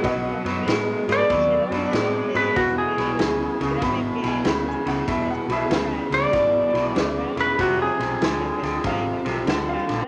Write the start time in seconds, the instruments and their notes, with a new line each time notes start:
Already playing: electric slide guitar B4
0.03 fingered electric bass B1, clean electric guitar B2 F#3, upright piano D#5 F#5, kick, snare, ride
0.44 fingered electric bass F#2, clean electric guitar B2 F#3, snare, ride
0.66 fingered electric bass A2, clean electric guitar B2 G#3, snare, ride
1.08 fingered electric bass G#2, clean electric guitar B2 G#3, snare, ride
1.12 electric slide guitar D5
1.30 fingered electric bass D#2, clean electric guitar B2 F#3, kick, snare, ride
1.70 fingered electric bass F#2, clean electric guitar B2 F#3, snare, ride
1.92 fingered electric bass A2, clean electric guitar B2 G#3, snare, ride
2.34 fingered electric bass G#2, clean electric guitar B2 G#3, electric slide guitar B4, snare, ride
2.56 fingered electric bass E1, clean electric guitar E2 B2, electric slide guitar F#4, kick, snare, ride
2.78 electric slide guitar G#4
2.97 fingered electric bass B1, clean electric guitar E2 B2, snare, ride
3.19 fingered electric bass D2, clean electric guitar E2 C#3, snare, ride
3.60 fingered electric bass C#2, clean electric guitar E2 C#3, snare, ride
3.80 fingered electric bass G#1, clean electric guitar E2 B2, kick, snare, ride
3.85 upright piano B5
4.23 fingered electric bass B1, clean electric guitar E2 B2, snare, ride
4.27 upright piano G#5
4.44 fingered electric bass D2, clean electric guitar E2 C#3, upright piano B5, snare, ride
4.68 upright piano G#5
4.86 fingered electric bass C#2, clean electric guitar E2 C#3, upright piano F#5, snare, ride
5.08 fingered electric bass E1, clean electric guitar E2 B2, upright piano E5, kick, snare, ride
5.31 upright piano F#5
5.48 fingered electric bass B1, clean electric guitar E2 B2, snare, ride
5.52 upright piano G#4 E5
5.69 fingered electric bass D2, clean electric guitar E2 C#3, snare, ride
6.10 fingered electric bass C#2, clean electric guitar E2 C#3, electric slide guitar D5, snare, ride
6.32 fingered electric bass G#1, clean electric guitar E2 B2, kick, snare, ride
6.73 fingered electric bass B1, clean electric guitar E2 B2, snare, ride
6.95 fingered electric bass D2, clean electric guitar E2 C#3, snare, ride
7.36 fingered electric bass E1, clean electric guitar E2 C#3, snare, ride
7.41 electric slide guitar B4
7.58 fingered electric bass F1, clean electric guitar F2 C3, electric slide guitar F#4, kick, snare, ride
7.82 electric slide guitar G#4
7.99 fingered electric bass B1, clean electric guitar F2 C3, snare, ride
8.21 fingered electric bass D2, clean electric guitar F2 D3, snare, ride
8.62 fingered electric bass D2, clean electric guitar F2 D3, snare, ride
8.84 fingered electric bass G#1, clean electric guitar F2 C3, upright piano F5, kick, snare, ride
9.25 fingered electric bass B1, clean electric guitar F2 C3, snare, ride
9.46 fingered electric bass D2, clean electric guitar F2 D3, upright piano F#5, snare, ride
9.69 upright piano F5
9.87 fingered electric bass A#1, clean electric guitar F2 D3, snare, ride